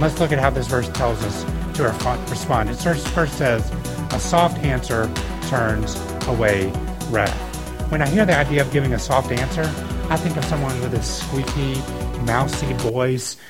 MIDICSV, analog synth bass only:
0, 0, Header, 1, 2, 480
1, 0, Start_track
1, 0, Key_signature, 1, "minor"
1, 0, Tempo, 526316
1, 391, Time_signature, 4, 2, 24, 8
1, 11760, End_track
2, 0, Start_track
2, 0, Title_t, "Analog synth bass"
2, 0, Program_c, 0, 38
2, 151, Note_on_c, 0, 30, 97
2, 241, Note_off_c, 0, 30, 0
2, 271, Note_on_c, 0, 30, 78
2, 361, Note_off_c, 0, 30, 0
2, 391, Note_on_c, 0, 40, 100
2, 481, Note_off_c, 0, 40, 0
2, 631, Note_on_c, 0, 40, 96
2, 721, Note_off_c, 0, 40, 0
2, 750, Note_on_c, 0, 40, 84
2, 841, Note_off_c, 0, 40, 0
2, 871, Note_on_c, 0, 40, 104
2, 961, Note_off_c, 0, 40, 0
2, 1110, Note_on_c, 0, 40, 100
2, 1201, Note_off_c, 0, 40, 0
2, 1230, Note_on_c, 0, 40, 80
2, 1321, Note_off_c, 0, 40, 0
2, 1351, Note_on_c, 0, 40, 104
2, 1441, Note_off_c, 0, 40, 0
2, 1470, Note_on_c, 0, 40, 74
2, 1561, Note_off_c, 0, 40, 0
2, 1591, Note_on_c, 0, 40, 100
2, 1681, Note_off_c, 0, 40, 0
2, 1710, Note_on_c, 0, 40, 90
2, 1801, Note_off_c, 0, 40, 0
2, 1831, Note_on_c, 0, 40, 101
2, 1921, Note_off_c, 0, 40, 0
2, 2070, Note_on_c, 0, 40, 89
2, 2161, Note_off_c, 0, 40, 0
2, 2190, Note_on_c, 0, 40, 82
2, 2281, Note_off_c, 0, 40, 0
2, 2311, Note_on_c, 0, 35, 104
2, 2401, Note_off_c, 0, 35, 0
2, 2551, Note_on_c, 0, 35, 96
2, 2641, Note_off_c, 0, 35, 0
2, 2671, Note_on_c, 0, 35, 82
2, 2761, Note_off_c, 0, 35, 0
2, 2791, Note_on_c, 0, 35, 105
2, 2881, Note_off_c, 0, 35, 0
2, 3031, Note_on_c, 0, 35, 101
2, 3121, Note_off_c, 0, 35, 0
2, 3151, Note_on_c, 0, 35, 84
2, 3241, Note_off_c, 0, 35, 0
2, 3271, Note_on_c, 0, 30, 102
2, 3361, Note_off_c, 0, 30, 0
2, 3391, Note_on_c, 0, 35, 73
2, 3481, Note_off_c, 0, 35, 0
2, 3511, Note_on_c, 0, 35, 101
2, 3601, Note_off_c, 0, 35, 0
2, 3631, Note_on_c, 0, 30, 87
2, 3721, Note_off_c, 0, 30, 0
2, 3751, Note_on_c, 0, 30, 96
2, 3841, Note_off_c, 0, 30, 0
2, 3991, Note_on_c, 0, 35, 93
2, 4081, Note_off_c, 0, 35, 0
2, 4111, Note_on_c, 0, 33, 84
2, 4201, Note_off_c, 0, 33, 0
2, 4231, Note_on_c, 0, 40, 106
2, 4321, Note_off_c, 0, 40, 0
2, 4471, Note_on_c, 0, 40, 101
2, 4561, Note_off_c, 0, 40, 0
2, 4591, Note_on_c, 0, 40, 85
2, 4681, Note_off_c, 0, 40, 0
2, 4711, Note_on_c, 0, 40, 106
2, 4801, Note_off_c, 0, 40, 0
2, 4952, Note_on_c, 0, 40, 97
2, 5041, Note_off_c, 0, 40, 0
2, 5071, Note_on_c, 0, 40, 83
2, 5161, Note_off_c, 0, 40, 0
2, 5191, Note_on_c, 0, 40, 105
2, 5281, Note_off_c, 0, 40, 0
2, 5311, Note_on_c, 0, 40, 77
2, 5401, Note_off_c, 0, 40, 0
2, 5431, Note_on_c, 0, 40, 99
2, 5521, Note_off_c, 0, 40, 0
2, 5551, Note_on_c, 0, 40, 89
2, 5641, Note_off_c, 0, 40, 0
2, 5671, Note_on_c, 0, 40, 101
2, 5761, Note_off_c, 0, 40, 0
2, 5911, Note_on_c, 0, 40, 90
2, 6001, Note_off_c, 0, 40, 0
2, 6032, Note_on_c, 0, 40, 79
2, 6121, Note_off_c, 0, 40, 0
2, 6151, Note_on_c, 0, 35, 101
2, 6241, Note_off_c, 0, 35, 0
2, 6391, Note_on_c, 0, 35, 97
2, 6481, Note_off_c, 0, 35, 0
2, 6511, Note_on_c, 0, 35, 86
2, 6601, Note_off_c, 0, 35, 0
2, 6631, Note_on_c, 0, 35, 101
2, 6721, Note_off_c, 0, 35, 0
2, 6872, Note_on_c, 0, 35, 99
2, 6961, Note_off_c, 0, 35, 0
2, 6992, Note_on_c, 0, 35, 81
2, 7081, Note_off_c, 0, 35, 0
2, 7111, Note_on_c, 0, 35, 104
2, 7201, Note_off_c, 0, 35, 0
2, 7231, Note_on_c, 0, 35, 74
2, 7321, Note_off_c, 0, 35, 0
2, 7351, Note_on_c, 0, 33, 98
2, 7441, Note_off_c, 0, 33, 0
2, 7471, Note_on_c, 0, 35, 88
2, 7561, Note_off_c, 0, 35, 0
2, 7591, Note_on_c, 0, 35, 105
2, 7681, Note_off_c, 0, 35, 0
2, 7832, Note_on_c, 0, 30, 96
2, 7921, Note_off_c, 0, 30, 0
2, 7952, Note_on_c, 0, 30, 82
2, 8041, Note_off_c, 0, 30, 0
2, 8071, Note_on_c, 0, 40, 100
2, 8161, Note_off_c, 0, 40, 0
2, 8311, Note_on_c, 0, 40, 93
2, 8401, Note_off_c, 0, 40, 0
2, 8432, Note_on_c, 0, 40, 82
2, 8521, Note_off_c, 0, 40, 0
2, 8551, Note_on_c, 0, 40, 103
2, 8641, Note_off_c, 0, 40, 0
2, 8791, Note_on_c, 0, 40, 102
2, 8881, Note_off_c, 0, 40, 0
2, 8911, Note_on_c, 0, 40, 81
2, 9001, Note_off_c, 0, 40, 0
2, 9031, Note_on_c, 0, 40, 100
2, 9121, Note_off_c, 0, 40, 0
2, 9150, Note_on_c, 0, 40, 76
2, 9240, Note_off_c, 0, 40, 0
2, 9271, Note_on_c, 0, 40, 105
2, 9361, Note_off_c, 0, 40, 0
2, 9391, Note_on_c, 0, 40, 89
2, 9481, Note_off_c, 0, 40, 0
2, 9511, Note_on_c, 0, 40, 100
2, 9601, Note_off_c, 0, 40, 0
2, 9751, Note_on_c, 0, 40, 93
2, 9841, Note_off_c, 0, 40, 0
2, 9871, Note_on_c, 0, 40, 86
2, 9961, Note_off_c, 0, 40, 0
2, 9991, Note_on_c, 0, 35, 102
2, 10081, Note_off_c, 0, 35, 0
2, 10232, Note_on_c, 0, 35, 97
2, 10321, Note_off_c, 0, 35, 0
2, 10351, Note_on_c, 0, 35, 80
2, 10441, Note_off_c, 0, 35, 0
2, 10471, Note_on_c, 0, 35, 108
2, 10561, Note_off_c, 0, 35, 0
2, 10710, Note_on_c, 0, 35, 102
2, 10800, Note_off_c, 0, 35, 0
2, 10830, Note_on_c, 0, 35, 82
2, 10920, Note_off_c, 0, 35, 0
2, 10951, Note_on_c, 0, 35, 104
2, 11041, Note_off_c, 0, 35, 0
2, 11070, Note_on_c, 0, 30, 78
2, 11160, Note_off_c, 0, 30, 0
2, 11190, Note_on_c, 0, 35, 98
2, 11281, Note_off_c, 0, 35, 0
2, 11310, Note_on_c, 0, 35, 87
2, 11401, Note_off_c, 0, 35, 0
2, 11431, Note_on_c, 0, 35, 99
2, 11521, Note_off_c, 0, 35, 0
2, 11670, Note_on_c, 0, 30, 92
2, 11760, Note_off_c, 0, 30, 0
2, 11760, End_track
0, 0, End_of_file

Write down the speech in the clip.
let's look at how this verse tells us to respond. It first says, A soft answer turns away wrath. When I hear the idea of giving a soft answer, I think of someone with a squeaky, mousy voice